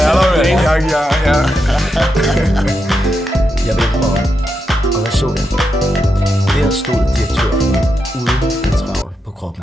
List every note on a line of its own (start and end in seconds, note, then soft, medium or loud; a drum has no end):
0.00 0.32 C4 loud
0.00 0.32 E4 medium
0.00 0.32 A#4 medium
0.00 0.32 G5 loud
0.13 0.19 C2 medium
0.13 closed hi-hat medium
0.13 tambourine soft
0.21 0.39 D5 medium
0.21 kick loud
0.21 clap loud
0.21 tambourine soft
0.35 0.43 C4 medium
0.35 0.43 E4 medium
0.35 0.43 A#4 medium
0.35 0.43 D5 loud
0.35 closed hi-hat soft
0.35 tambourine soft
0.35 high bongo medium
0.44 0.59 C2 medium
0.44 1.22 C4 medium
0.44 1.22 E4 medium
0.44 1.22 A#4 medium
0.44 1.22 C5 medium
0.44 open hi-hat loud
0.44 tambourine medium
0.58 0.64 A#1 loud
0.58 0.72 A#4 loud
0.58 finger snap medium
0.58 clap medium
0.58 closed hi-hat medium
0.58 tambourine soft
0.66 kick loud
0.66 closed hi-hat medium
0.66 tambourine soft
0.80 closed hi-hat soft
0.80 tambourine soft
0.89 1.06 A4 medium
0.89 open hi-hat loud
0.89 tambourine medium
1.03 tambourine soft
1.11 kick loud
1.11 clap loud
1.11 tambourine soft
1.25 1.35 E2 loud
1.25 1.43 C4 medium
1.25 1.43 E4 medium
1.25 1.43 A#4 medium
1.25 1.43 E5 loud
1.25 closed hi-hat medium
1.25 tambourine soft
1.33 1.52 C2 medium
1.33 open hi-hat loud
1.33 tambourine medium
1.48 finger snap medium
1.48 tambourine soft
1.56 1.87 G1 loud
1.56 1.77 D5 loud
1.56 8.71 E6 medium
1.56 kick loud
1.56 closed hi-hat medium
1.56 crash medium
1.56 tambourine soft
1.70 tambourine soft
1.78 finger snap soft
1.78 open hi-hat loud
1.78 tambourine medium
1.92 1.98 G1 medium
1.92 closed hi-hat medium
1.92 tambourine soft
2.01 2.18 C5 medium
2.01 kick loud
2.01 clap loud
2.01 tambourine soft
2.15 2.22 A#3 loud
2.15 2.22 G4 medium
2.15 2.22 A4 medium
2.15 2.22 F5 loud
2.15 closed hi-hat soft
2.15 tambourine soft
2.23 2.38 G1 medium
2.23 3.01 A#3 medium
2.23 3.01 G4 medium
2.23 3.01 A4 medium
2.23 3.01 E5 medium
2.23 open hi-hat loud
2.23 tambourine medium
2.37 2.43 F1 loud
2.37 2.51 E5 medium
2.37 finger snap medium
2.37 closed hi-hat medium
2.37 tambourine soft
2.45 3.09 G2 medium
2.45 kick loud
2.45 closed hi-hat medium
2.45 tambourine soft
2.60 closed hi-hat soft
2.68 2.85 E5 medium
2.68 open hi-hat loud
2.68 tambourine medium
2.82 tambourine soft
2.90 kick loud
2.90 clap loud
2.90 tambourine soft
3.04 3.90 C4 medium
3.04 3.90 F4 medium
3.04 3.90 A4 medium
3.04 3.90 G5 loud
3.04 closed hi-hat medium
3.04 tambourine soft
3.13 open hi-hat medium
3.13 tambourine medium
3.27 finger snap medium
3.27 tambourine soft
3.35 3.66 F1 loud
3.35 3.56 E5 medium
3.35 kick loud
3.35 closed hi-hat medium
3.35 tambourine soft
3.49 tambourine soft
3.57 finger snap soft
3.57 open hi-hat loud
3.57 tambourine medium
3.71 3.78 F1 medium
3.71 closed hi-hat medium
3.71 tambourine soft
3.79 3.97 D5 medium
3.79 kick loud
3.79 clap loud
3.79 tambourine soft
3.94 4.01 C4 loud
3.94 4.01 F4 medium
3.94 4.01 A4 medium
3.94 4.01 E5 loud
3.94 closed hi-hat soft
3.94 tambourine soft
3.94 high bongo medium
4.02 4.18 F1 medium
4.02 4.80 C4 medium
4.02 4.80 F4 medium
4.02 4.80 A4 medium
4.02 4.80 D5 medium
4.02 open hi-hat loud
4.02 tambourine medium
4.16 4.22 C2 loud
4.16 4.30 F5 medium
4.16 finger snap medium
4.16 closed hi-hat medium
4.16 tambourine soft
4.25 kick loud
4.25 closed hi-hat medium
4.25 tambourine soft
4.39 closed hi-hat soft
4.47 4.64 F5 loud
4.47 open hi-hat loud
4.47 tambourine medium
4.61 tambourine soft
4.69 kick loud
4.69 clap loud
4.69 tambourine soft
4.83 5.70 B3 medium
4.83 5.70 F4 medium
4.83 5.70 G4 medium
4.83 5.70 F5 loud
4.83 closed hi-hat soft
4.83 tambourine soft
4.92 open hi-hat medium
4.92 tambourine medium
5.06 finger snap medium
5.06 tambourine soft
5.14 5.45 G1 medium
5.14 5.35 D5 loud
5.14 kick loud
5.14 closed hi-hat medium
5.14 tambourine soft
5.28 tambourine soft
5.37 finger snap soft
5.37 open hi-hat loud
5.37 tambourine medium
5.51 5.57 G1 medium
5.51 closed hi-hat medium
5.51 tambourine soft
5.59 5.76 B4 medium
5.59 kick loud
5.59 clap loud
5.59 tambourine soft
5.73 5.80 B3 medium
5.73 5.80 F4 medium
5.73 5.80 G4 medium
5.73 5.80 D5 loud
5.73 closed hi-hat soft
5.73 tambourine soft
5.81 5.97 G1 medium
5.81 6.59 B3 medium
5.81 6.59 F4 medium
5.81 6.59 G4 medium
5.81 6.59 B4 medium
5.81 open hi-hat loud
5.81 tambourine medium
5.95 6.02 F1 loud
5.95 6.09 E5 loud
5.95 finger snap medium
5.95 closed hi-hat medium
5.95 tambourine soft
6.04 6.67 G2 medium
6.04 kick loud
6.04 closed hi-hat medium
6.04 tambourine soft
6.18 closed hi-hat soft
6.26 6.43 E5 loud
6.26 open hi-hat loud
6.26 tambourine medium
6.40 tambourine soft
6.48 kick loud
6.48 clap loud
6.48 tambourine soft
6.62 7.49 C4 loud
6.62 7.49 E4 medium
6.62 7.49 A#4 medium
6.62 7.49 G5 loud
6.62 closed hi-hat soft
6.62 tambourine soft
6.71 open hi-hat medium
6.71 tambourine medium
6.85 finger snap medium
6.85 tambourine soft
6.93 7.24 C2 loud
6.93 7.14 E5 loud
6.93 kick loud
6.93 closed hi-hat medium
6.93 tambourine soft
7.07 tambourine soft
7.16 finger snap soft
7.16 open hi-hat loud
7.16 tambourine medium
7.30 7.36 C2 medium
7.30 closed hi-hat medium
7.30 tambourine soft
7.38 7.55 D5 medium
7.38 kick loud
7.38 clap loud
7.38 tambourine soft
7.52 7.59 C4 loud
7.52 7.59 E4 medium
7.52 7.59 A#4 medium
7.52 7.59 D5 loud
7.52 closed hi-hat soft
7.52 tambourine soft
7.52 high bongo medium
7.60 7.76 C2 medium
7.60 8.38 C4 medium
7.60 8.38 E4 medium
7.60 8.38 A#4 medium
7.60 8.38 C5 medium
7.60 open hi-hat loud
7.60 tambourine medium
7.74 7.81 A#1 loud
7.74 7.88 E5 loud
7.74 finger snap medium
7.74 closed hi-hat medium
7.74 tambourine soft
7.83 kick loud
7.83 closed hi-hat medium
7.83 tambourine soft
7.97 closed hi-hat soft
8.05 8.22 G5 medium
8.05 open hi-hat loud
8.05 tambourine medium
8.19 tambourine soft
8.27 kick loud
8.27 clap loud
8.27 tambourine soft
8.41 8.59 C4 medium
8.41 8.59 E4 medium
8.41 8.59 A#4 medium
8.41 8.59 E5 loud
8.41 closed hi-hat soft
8.41 tambourine soft
8.50 open hi-hat medium
8.50 tambourine medium
8.64 8.70 G1 medium
8.64 finger snap medium
8.64 tambourine soft
8.72 9.02 G1 medium
8.72 8.93 D5 medium
8.72 9.02 E6 medium
8.72 kick loud
8.72 closed hi-hat medium
8.72 tambourine soft
8.86 tambourine soft
8.95 finger snap soft
8.95 open hi-hat loud
8.95 tambourine medium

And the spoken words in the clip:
ja, ja, ja, Jeg vendte mig om, og hvad så jeg? Der stod direktørfruen uden en travl på kroppen.